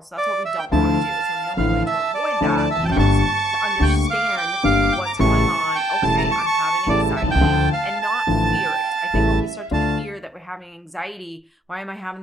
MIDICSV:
0, 0, Header, 1, 5, 480
1, 0, Start_track
1, 0, Key_signature, -1, "minor"
1, 0, Tempo, 559180
1, 616, Time_signature, 4, 2, 24, 8
1, 5895, Tempo, 564972
1, 9478, End_track
2, 0, Start_track
2, 0, Title_t, "Violin section"
2, 0, Program_c, 0, 48
2, 617, Note_on_c, 0, 77, 77
2, 1550, Note_off_c, 0, 77, 0
2, 1585, Note_on_c, 0, 81, 87
2, 2513, Note_off_c, 0, 81, 0
2, 2546, Note_on_c, 0, 85, 90
2, 3502, Note_off_c, 0, 85, 0
2, 3505, Note_on_c, 0, 86, 89
2, 4457, Note_on_c, 0, 81, 94
2, 4461, Note_off_c, 0, 86, 0
2, 6361, Note_off_c, 0, 81, 0
2, 6371, Note_on_c, 0, 81, 83
2, 7299, Note_off_c, 0, 81, 0
2, 7335, Note_on_c, 0, 79, 70
2, 7576, Note_off_c, 0, 79, 0
2, 7577, Note_on_c, 0, 77, 61
2, 7819, Note_on_c, 0, 76, 55
2, 7821, Note_off_c, 0, 77, 0
2, 8308, Note_off_c, 0, 76, 0
2, 8308, Note_on_c, 0, 77, 62
2, 8532, Note_off_c, 0, 77, 0
2, 9478, End_track
3, 0, Start_track
3, 0, Title_t, "Bandoneon"
3, 0, Program_c, 1, 23
3, 152, Note_on_c, 1, 74, 72
3, 367, Note_off_c, 1, 74, 0
3, 388, Note_on_c, 1, 76, 62
3, 504, Note_on_c, 1, 79, 66
3, 506, Note_off_c, 1, 76, 0
3, 557, Note_off_c, 1, 79, 0
3, 620, Note_on_c, 1, 81, 80
3, 1311, Note_off_c, 1, 81, 0
3, 1350, Note_on_c, 1, 77, 64
3, 1571, Note_off_c, 1, 77, 0
3, 1603, Note_on_c, 1, 76, 75
3, 1818, Note_off_c, 1, 76, 0
3, 1841, Note_on_c, 1, 74, 68
3, 2057, Note_off_c, 1, 74, 0
3, 2084, Note_on_c, 1, 74, 69
3, 2107, Note_off_c, 1, 74, 0
3, 2136, Note_on_c, 1, 73, 61
3, 2191, Note_off_c, 1, 73, 0
3, 2205, Note_on_c, 1, 74, 64
3, 2308, Note_off_c, 1, 74, 0
3, 2322, Note_on_c, 1, 76, 66
3, 2438, Note_off_c, 1, 76, 0
3, 2449, Note_on_c, 1, 79, 71
3, 2459, Note_off_c, 1, 79, 0
3, 2469, Note_on_c, 1, 81, 58
3, 2493, Note_off_c, 1, 81, 0
3, 2501, Note_on_c, 1, 79, 69
3, 2550, Note_off_c, 1, 79, 0
3, 2568, Note_on_c, 1, 81, 83
3, 3282, Note_on_c, 1, 79, 76
3, 3295, Note_off_c, 1, 81, 0
3, 3385, Note_off_c, 1, 79, 0
3, 3523, Note_on_c, 1, 77, 81
3, 3735, Note_off_c, 1, 77, 0
3, 3756, Note_on_c, 1, 79, 79
3, 3972, Note_off_c, 1, 79, 0
3, 3989, Note_on_c, 1, 77, 82
3, 4228, Note_on_c, 1, 79, 81
3, 4232, Note_off_c, 1, 77, 0
3, 4280, Note_off_c, 1, 79, 0
3, 4342, Note_on_c, 1, 82, 85
3, 4395, Note_off_c, 1, 82, 0
3, 4464, Note_on_c, 1, 85, 94
3, 4939, Note_on_c, 1, 79, 85
3, 4953, Note_off_c, 1, 85, 0
3, 5180, Note_on_c, 1, 81, 87
3, 5184, Note_off_c, 1, 79, 0
3, 5289, Note_off_c, 1, 81, 0
3, 5301, Note_on_c, 1, 82, 79
3, 5354, Note_off_c, 1, 82, 0
3, 5421, Note_on_c, 1, 85, 95
3, 5476, Note_on_c, 1, 86, 81
3, 5479, Note_off_c, 1, 85, 0
3, 5535, Note_off_c, 1, 86, 0
3, 5547, Note_on_c, 1, 85, 99
3, 5911, Note_off_c, 1, 85, 0
3, 5914, Note_on_c, 1, 74, 76
3, 6017, Note_off_c, 1, 74, 0
3, 6147, Note_on_c, 1, 76, 72
3, 6197, Note_off_c, 1, 76, 0
3, 6270, Note_on_c, 1, 79, 89
3, 6596, Note_off_c, 1, 79, 0
3, 6628, Note_on_c, 1, 77, 69
3, 6844, Note_off_c, 1, 77, 0
3, 6874, Note_on_c, 1, 81, 78
3, 8042, Note_off_c, 1, 81, 0
3, 8329, Note_on_c, 1, 81, 65
3, 8543, Note_off_c, 1, 81, 0
3, 9478, End_track
4, 0, Start_track
4, 0, Title_t, "Grand piano"
4, 0, Program_c, 2, 0
4, 614, Note_on_c, 2, 53, 53
4, 615, Note_on_c, 2, 50, 59
4, 617, Note_on_c, 2, 38, 64
4, 618, Note_on_c, 2, 64, 63
4, 620, Note_on_c, 2, 57, 46
4, 819, Note_off_c, 2, 53, 0
4, 820, Note_off_c, 2, 38, 0
4, 821, Note_off_c, 2, 64, 0
4, 822, Note_off_c, 2, 50, 0
4, 822, Note_off_c, 2, 57, 0
4, 1349, Note_on_c, 2, 33, 50
4, 1349, Note_on_c, 2, 50, 44
4, 1349, Note_on_c, 2, 53, 37
4, 1351, Note_on_c, 2, 57, 37
4, 1352, Note_on_c, 2, 45, 47
4, 1352, Note_on_c, 2, 64, 44
4, 1548, Note_off_c, 2, 33, 0
4, 1548, Note_off_c, 2, 50, 0
4, 1548, Note_off_c, 2, 53, 0
4, 1549, Note_off_c, 2, 57, 0
4, 1550, Note_off_c, 2, 45, 0
4, 1550, Note_off_c, 2, 64, 0
4, 2065, Note_on_c, 2, 50, 51
4, 2066, Note_on_c, 2, 53, 40
4, 2068, Note_on_c, 2, 38, 51
4, 2068, Note_on_c, 2, 57, 40
4, 2069, Note_on_c, 2, 64, 51
4, 2268, Note_off_c, 2, 53, 0
4, 2269, Note_off_c, 2, 38, 0
4, 2269, Note_off_c, 2, 57, 0
4, 2270, Note_off_c, 2, 50, 0
4, 2270, Note_off_c, 2, 64, 0
4, 2369, Note_on_c, 2, 40, 45
4, 2428, Note_off_c, 2, 40, 0
4, 2428, Note_on_c, 2, 41, 47
4, 2483, Note_on_c, 2, 42, 61
4, 2487, Note_off_c, 2, 41, 0
4, 2540, Note_on_c, 2, 50, 59
4, 2544, Note_on_c, 2, 31, 67
4, 2544, Note_on_c, 2, 55, 58
4, 2544, Note_on_c, 2, 67, 64
4, 2545, Note_off_c, 2, 42, 0
4, 2545, Note_on_c, 2, 43, 66
4, 2545, Note_on_c, 2, 58, 51
4, 2744, Note_off_c, 2, 50, 0
4, 2746, Note_off_c, 2, 31, 0
4, 2746, Note_off_c, 2, 55, 0
4, 2747, Note_off_c, 2, 43, 0
4, 2747, Note_off_c, 2, 58, 0
4, 2747, Note_off_c, 2, 67, 0
4, 3256, Note_on_c, 2, 50, 48
4, 3257, Note_on_c, 2, 38, 48
4, 3258, Note_on_c, 2, 58, 35
4, 3260, Note_on_c, 2, 55, 40
4, 3264, Note_on_c, 2, 67, 50
4, 3460, Note_off_c, 2, 38, 0
4, 3461, Note_off_c, 2, 50, 0
4, 3461, Note_off_c, 2, 58, 0
4, 3462, Note_off_c, 2, 55, 0
4, 3464, Note_off_c, 2, 67, 0
4, 3978, Note_on_c, 2, 31, 51
4, 3978, Note_on_c, 2, 50, 47
4, 3978, Note_on_c, 2, 55, 38
4, 3978, Note_on_c, 2, 58, 41
4, 3979, Note_on_c, 2, 43, 54
4, 3983, Note_on_c, 2, 67, 50
4, 4181, Note_off_c, 2, 31, 0
4, 4181, Note_off_c, 2, 50, 0
4, 4181, Note_off_c, 2, 55, 0
4, 4181, Note_off_c, 2, 58, 0
4, 4182, Note_off_c, 2, 43, 0
4, 4184, Note_off_c, 2, 67, 0
4, 4457, Note_on_c, 2, 49, 67
4, 4457, Note_on_c, 2, 55, 55
4, 4458, Note_on_c, 2, 33, 68
4, 4459, Note_on_c, 2, 45, 76
4, 4459, Note_on_c, 2, 57, 53
4, 4460, Note_on_c, 2, 64, 67
4, 4658, Note_off_c, 2, 49, 0
4, 4658, Note_off_c, 2, 55, 0
4, 4659, Note_off_c, 2, 33, 0
4, 4659, Note_off_c, 2, 45, 0
4, 4659, Note_off_c, 2, 57, 0
4, 4660, Note_off_c, 2, 64, 0
4, 5171, Note_on_c, 2, 28, 47
4, 5174, Note_on_c, 2, 40, 51
4, 5174, Note_on_c, 2, 49, 42
4, 5176, Note_on_c, 2, 55, 42
4, 5176, Note_on_c, 2, 57, 43
4, 5178, Note_on_c, 2, 64, 48
4, 5374, Note_off_c, 2, 28, 0
4, 5375, Note_off_c, 2, 40, 0
4, 5375, Note_off_c, 2, 49, 0
4, 5376, Note_off_c, 2, 55, 0
4, 5376, Note_off_c, 2, 57, 0
4, 5377, Note_off_c, 2, 64, 0
4, 5894, Note_on_c, 2, 33, 54
4, 5894, Note_on_c, 2, 49, 49
4, 5896, Note_on_c, 2, 55, 45
4, 5898, Note_on_c, 2, 45, 52
4, 5898, Note_on_c, 2, 57, 43
4, 5898, Note_on_c, 2, 64, 52
4, 6095, Note_off_c, 2, 33, 0
4, 6095, Note_off_c, 2, 49, 0
4, 6096, Note_off_c, 2, 55, 0
4, 6097, Note_off_c, 2, 45, 0
4, 6097, Note_off_c, 2, 57, 0
4, 6097, Note_off_c, 2, 64, 0
4, 6195, Note_on_c, 2, 35, 50
4, 6244, Note_on_c, 2, 36, 58
4, 6254, Note_off_c, 2, 35, 0
4, 6305, Note_on_c, 2, 37, 66
4, 6308, Note_off_c, 2, 36, 0
4, 6357, Note_on_c, 2, 50, 72
4, 6357, Note_on_c, 2, 53, 54
4, 6358, Note_on_c, 2, 38, 75
4, 6358, Note_on_c, 2, 57, 57
4, 6360, Note_on_c, 2, 65, 71
4, 6368, Note_off_c, 2, 37, 0
4, 6566, Note_off_c, 2, 53, 0
4, 6566, Note_off_c, 2, 57, 0
4, 6567, Note_off_c, 2, 38, 0
4, 6568, Note_off_c, 2, 50, 0
4, 6568, Note_off_c, 2, 65, 0
4, 7085, Note_on_c, 2, 53, 39
4, 7086, Note_on_c, 2, 45, 50
4, 7086, Note_on_c, 2, 50, 42
4, 7088, Note_on_c, 2, 57, 39
4, 7089, Note_on_c, 2, 33, 49
4, 7091, Note_on_c, 2, 65, 43
4, 7291, Note_off_c, 2, 53, 0
4, 7292, Note_off_c, 2, 45, 0
4, 7292, Note_off_c, 2, 50, 0
4, 7293, Note_off_c, 2, 33, 0
4, 7293, Note_off_c, 2, 57, 0
4, 7294, Note_off_c, 2, 65, 0
4, 7822, Note_on_c, 2, 55, 42
4, 7823, Note_on_c, 2, 33, 50
4, 7823, Note_on_c, 2, 45, 50
4, 7823, Note_on_c, 2, 49, 39
4, 7825, Note_on_c, 2, 57, 41
4, 7826, Note_on_c, 2, 64, 52
4, 8027, Note_off_c, 2, 55, 0
4, 8028, Note_off_c, 2, 33, 0
4, 8028, Note_off_c, 2, 45, 0
4, 8028, Note_off_c, 2, 49, 0
4, 8028, Note_off_c, 2, 57, 0
4, 8029, Note_off_c, 2, 64, 0
4, 8312, Note_on_c, 2, 38, 43
4, 8312, Note_on_c, 2, 57, 42
4, 8312, Note_on_c, 2, 65, 50
4, 8314, Note_on_c, 2, 62, 43
4, 8512, Note_off_c, 2, 38, 0
4, 8512, Note_off_c, 2, 57, 0
4, 8512, Note_off_c, 2, 65, 0
4, 8513, Note_off_c, 2, 62, 0
4, 9478, End_track
5, 0, Start_track
5, 0, Title_t, "Upright bass"
5, 0, Program_c, 3, 32
5, 619, Note_on_c, 3, 38, 78
5, 821, Note_off_c, 3, 38, 0
5, 1349, Note_on_c, 3, 33, 55
5, 1548, Note_off_c, 3, 33, 0
5, 2070, Note_on_c, 3, 38, 53
5, 2270, Note_off_c, 3, 38, 0
5, 2375, Note_on_c, 3, 28, 38
5, 2428, Note_off_c, 3, 28, 0
5, 2434, Note_on_c, 3, 29, 49
5, 2487, Note_off_c, 3, 29, 0
5, 2492, Note_on_c, 3, 30, 63
5, 2543, Note_off_c, 3, 30, 0
5, 2549, Note_on_c, 3, 31, 78
5, 2749, Note_off_c, 3, 31, 0
5, 3266, Note_on_c, 3, 38, 57
5, 3465, Note_off_c, 3, 38, 0
5, 3985, Note_on_c, 3, 31, 50
5, 4185, Note_off_c, 3, 31, 0
5, 4458, Note_on_c, 3, 33, 80
5, 4659, Note_off_c, 3, 33, 0
5, 5170, Note_on_c, 3, 28, 56
5, 5373, Note_off_c, 3, 28, 0
5, 5894, Note_on_c, 3, 33, 52
5, 6095, Note_off_c, 3, 33, 0
5, 6194, Note_on_c, 3, 35, 47
5, 6249, Note_off_c, 3, 35, 0
5, 6254, Note_on_c, 3, 36, 53
5, 6303, Note_off_c, 3, 36, 0
5, 6308, Note_on_c, 3, 37, 63
5, 6361, Note_off_c, 3, 37, 0
5, 6366, Note_on_c, 3, 38, 86
5, 6571, Note_off_c, 3, 38, 0
5, 7089, Note_on_c, 3, 33, 53
5, 7293, Note_off_c, 3, 33, 0
5, 7820, Note_on_c, 3, 33, 49
5, 8026, Note_off_c, 3, 33, 0
5, 8311, Note_on_c, 3, 38, 44
5, 8511, Note_off_c, 3, 38, 0
5, 9478, End_track
0, 0, End_of_file